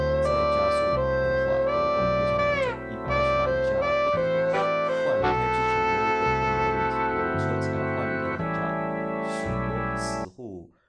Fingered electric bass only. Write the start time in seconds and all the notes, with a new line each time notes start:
Already playing: D2
0.92 C2
1.99 B1
3.06 C2
4.13 A1
5.20 B1
6.26 C2
7.34 G1
8.39 A1
9.47 B1